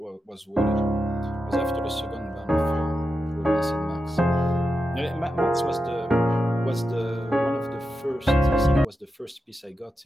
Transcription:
0.56 grand piano C#2 G#2 C#4 F4 C5
1.52 grand piano C#4 F4 C5
2.49 grand piano D#2 D#3 D#4 G#4 C#5
3.45 grand piano D#4 G#4 C#5
4.18 grand piano F2 C3 F4 G#4 C5
5.38 grand piano F4 G#4 A#4
6.10 grand piano A#2 F3 C#4 G#4 A#4
7.32 grand piano C#4 G#4 C#5
8.27 picked electric bass C#2, grand piano G#2 C#4 F4 C5, impact
8.52 grand piano C#4 F4 C5
8.65 picked electric bass C#2
8.75 picked electric bass C#2, grand piano C#4 F4 D#5

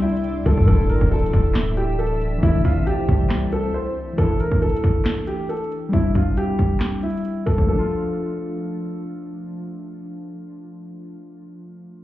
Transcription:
Already playing: 808-style bass C2, synth keys G3 C4 D4 E4, ambient pad D5 G5 C6 E6
0.02 grand piano E4, closed hi-hat
0.09 closed hi-hat
0.17 closed hi-hat
0.24 closed hi-hat
0.46 808-style bass C2, grand piano A4, kick, closed hi-hat
0.58 808-style bass G2, kick
0.62 synth keys E3 A3
0.67 808-style bass D1, synth keys D4, grand piano A4, ambient pad E5 A5, kick, closed hi-hat
0.72 synth keys E4
0.89 808-style bass A1, grand piano A#4, closed hi-hat
1.01 808-style bass D1, kick
1.12 grand piano A4, closed hi-hat
1.19 closed hi-hat
1.26 closed hi-hat
1.33 808-style bass D1, kick, closed hi-hat
1.54 snare, clap, closed hi-hat
1.77 grand piano G4, closed hi-hat
1.99 grand piano A4, closed hi-hat
2.07 closed hi-hat
2.14 closed hi-hat
2.21 closed hi-hat
2.38 synth keys E3 A3
2.43 808-style bass A1, synth keys C4, grand piano E4, ambient pad C5, kick, closed hi-hat
2.48 synth keys E4
2.65 808-style bass A1, grand piano F4, kick, open hi-hat
2.87 grand piano G4, closed hi-hat
3.09 808-style bass C2, kick, closed hi-hat
3.30 snare, clap, closed hi-hat
3.52 grand piano A4, closed hi-hat
3.74 grand piano C5
4.13 synth keys E3 A3
4.18 synth keys D4, grand piano A4, kick, closed hi-hat
4.23 synth keys E4
4.40 grand piano A#4, closed hi-hat
4.52 kick
4.62 grand piano A4, closed hi-hat
4.69 closed hi-hat
4.77 closed hi-hat
4.84 kick, closed hi-hat
5.05 snare, clap, closed hi-hat
5.27 grand piano G4, closed hi-hat
5.49 grand piano A4, closed hi-hat
5.57 closed hi-hat
5.64 closed hi-hat
5.72 closed hi-hat
5.89 synth keys G3 C4
5.93 synth keys D4, grand piano E4, kick, closed hi-hat
5.99 synth keys E4
6.15 grand piano F4, kick, closed hi-hat
6.37 grand piano G4, closed hi-hat
6.59 kick, closed hi-hat
6.80 snare, clap, closed hi-hat
7.03 grand piano E4, closed hi-hat
7.10 closed hi-hat
7.17 closed hi-hat
7.25 closed hi-hat
7.46 grand piano A4, kick, closed hi-hat
7.58 synth keys F3, kick
7.65 synth keys A3, grand piano A4
7.72 synth keys D4
7.78 synth keys F4

